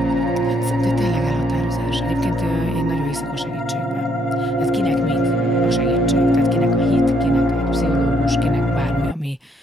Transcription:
Already playing: synth drone A#1 A#2, ambient pad C#4 F4 C5, synth texture A#5
2.70 synth drone A#1 A#2, synth texture F5

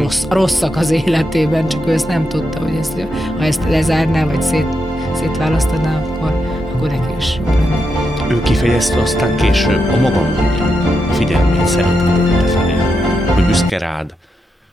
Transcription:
Already playing: detuned saw bass D1, analog synth pad A3 D4 F4 C5, synth arpeggio sound C4, french horn section C4 F4, viola section F4, violin section A4 F5
0.20 cello section D2, double bass section D2, tuba D2, viola section A3, synth arpeggio sound C4
0.45 cello section D2, tuba D2, double bass section D2, synth arpeggio sound D3, viola section C4, felt piano D5, taiko
0.69 cello section D2, double bass section D2, tuba D2, synth arpeggio sound A3, viola section C4
1.18 cello section D2, tuba D2, double bass section D2, synth arpeggio sound D3, viola section C4
1.42 tuba D2, cello section D2, double bass section D2, synth arpeggio sound F3, viola section C4
1.66 tuba D2, double bass section D2, cello section D2, synth arpeggio sound D3, felt piano A3 A4, viola section C4
1.90 tuba D2, double bass section D2, cello section D2, synth arpeggio sound C4, viola section C4
2.14 cello section D2, tuba D2, double bass section D2, viola section A3, synth arpeggio sound C4
2.38 double bass section D2, tuba D2, cello section D2, synth arpeggio sound D3, viola section C4
2.63 double bass section D2, cello section D2, tuba D2, synth arpeggio sound A3, viola section C4
3.11 double bass section D2, cello section D2, tuba D2, synth arpeggio sound D3, viola section C4
3.35 tuba D2, double bass section D2, cello section D2, synth arpeggio sound F3, viola section C4
3.59 double bass section F1, detuned saw bass F1, tuba F1, cello section F2, synth arpeggio sound F3, analog synth pad A3 C4 F4 C5, viola section C4 F4, french horn section C4 A4, violin section A4 F5, taiko
3.83 double bass section F1, tuba F1, cello section F2, viola section C4, synth arpeggio sound F4
4.08 double bass section F1, tuba F1, cello section F2, viola section A3, synth arpeggio sound F4
4.32 double bass section F1, tuba F1, cello section F2, synth arpeggio sound F3, viola section C4
4.56 tuba F1, double bass section F1, cello section F2, viola section C4, synth arpeggio sound C4
5.04 double bass section F1, tuba F1, cello section F2, synth arpeggio sound F3, viola section C4
5.28 double bass section F1, tuba F1, cello section F2, synth arpeggio sound A3, viola section C4
5.52 double bass section F1, tuba F1, cello section F2, synth arpeggio sound F3, viola section C4, taiko
5.77 double bass section F1, tuba F1, cello section F2, viola section C4, synth arpeggio sound F4
6.01 double bass section F1, tuba F1, cello section F2, viola section A3, synth arpeggio sound F4
6.25 tuba F1, double bass section F1, cello section F2, synth arpeggio sound F3, viola section C4, taiko
6.49 tuba F1, double bass section F1, cello section F2, synth arpeggio sound C4, viola section C4, felt piano D5
6.74 taiko mid
6.98 double bass section F1, tuba F1, cello section F2, synth arpeggio sound F3, viola section C4, taiko mid
7.22 tuba F1, double bass section F1, cello section F2, synth arpeggio sound A3, viola section C4, taiko low
7.46 detuned saw bass D1, tuba D2, double bass section D2, synth arpeggio sound D3, cello section D3, french horn section D3, analog synth pad A3 C4 F4 D5, viola section C4 F4, violin section A4 F5 D6, felt piano E5, taiko
7.71 tuba D2, double bass section D2, synth arpeggio sound A3, viola section C4 F4, violin section A4 F5, taiko low
7.94 double bass section D2, tuba D2, synth arpeggio sound C4, viola section C4 F4, violin section A4 F5
8.19 double bass section D2, tuba D2, viola section C4 F4, violin section A4 F5
8.42 tuba D2, double bass section D2, synth arpeggio sound D3, cello section A3, french horn section A3, viola section C4 F4, violin section A4 F5 A6, taiko
8.67 tuba D2, double bass section D2, synth arpeggio sound A3, viola section C4 F4, violin section A4 F5, taiko low
8.92 double bass section D2, tuba D2, synth arpeggio sound C4, viola section C4 F4, violin section A4 F5, taiko low
9.16 double bass section D2, tuba D2, viola section C4 F4, violin section A4 F5
9.39 double bass section D2, tuba D2, synth arpeggio sound D3, french horn section G3, cello section G3, viola section C4 F4, violin section A4 F5 G6, taiko
9.64 double bass section D2, tuba D2, synth arpeggio sound A3, viola section C4 F4, violin section A4 F5, taiko low
9.88 tuba D2, double bass section D2, viola section C4 F4, synth arpeggio sound C4, violin section A4 F5, felt piano D5
10.12 double bass section D2, tuba D2, viola section C4 F4, felt piano A4, violin section A4 F5
10.36 double bass section D2, tuba D2, synth arpeggio sound D3, french horn section F3, cello section F3, viola section C4 F4, violin section A4 F5 F6, taiko
10.60 tuba D2, double bass section D2, synth arpeggio sound A3, viola section C4 F4, violin section A4 F5, taiko low
10.85 double bass section D2, tuba D2, cello section D3, french horn section D3, synth arpeggio sound C4, viola section C4 F4, violin section A4 F5 D6, taiko low
11.09 double bass section D2, tuba D2, viola section C4 F4, violin section A4 F5
11.33 detuned saw bass F1, tuba F1, double bass section F2, synth arpeggio sound F3, french horn section F3, cello section F3, analog synth pad A3 C4 F4 C5, viola section C4 F4, violin section A4 F5 F6, taiko
11.58 tuba F1, double bass section F2, synth arpeggio sound C4, viola section C4 F4, violin section A4 F5, taiko low
11.82 tuba F1, double bass section F2, viola section C4 F4, synth arpeggio sound F4, violin section A4 F5
12.06 tuba F1, double bass section F2, viola section C4 F4, violin section A4 F5
12.30 tuba F1, double bass section F2, synth arpeggio sound F3, cello section A3, french horn section A3, felt piano C4 C5, viola section C4 F4, violin section A4 F5 A6, taiko
12.54 tuba F1, double bass section F2, synth arpeggio sound C4, viola section C4 F4, violin section A4 F5, taiko low
12.79 tuba F1, double bass section F2, cello section G3, french horn section G3, viola section C4 F4, synth arpeggio sound F4, violin section A4 F5 G6, taiko low
13.03 tuba F1, double bass section F2, viola section C4 F4, violin section A4 F5
13.27 tuba F1, double bass section F2, synth arpeggio sound F3, cello section F3, french horn section F3, viola section C4 F4, violin section A4 F5 F6, taiko
13.52 tuba F1, double bass section F2, viola section C4 F4, synth arpeggio sound C4, violin section A4 F5, taiko low

